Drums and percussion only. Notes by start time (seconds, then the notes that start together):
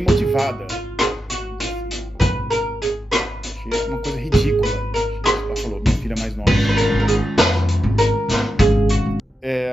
0.08 kick, closed hi-hat
0.38 closed hi-hat
0.69 closed hi-hat
0.99 cross-stick, closed hi-hat
1.30 closed hi-hat
1.60 closed hi-hat
1.91 closed hi-hat
2.21 kick, closed hi-hat
2.51 closed hi-hat
2.82 closed hi-hat
3.12 cross-stick, closed hi-hat
3.43 closed hi-hat
3.73 closed hi-hat
4.04 closed hi-hat
4.34 kick, closed hi-hat
4.65 closed hi-hat
4.95 closed hi-hat
5.26 cross-stick, closed hi-hat
5.56 closed hi-hat
5.86 kick, closed hi-hat
6.16 closed hi-hat
6.47 kick, crash
6.78 closed hi-hat
7.08 closed hi-hat
7.38 snare, closed hi-hat
7.68 closed hi-hat
7.98 closed hi-hat
8.29 snare, closed hi-hat
8.59 kick, closed hi-hat
8.89 closed hi-hat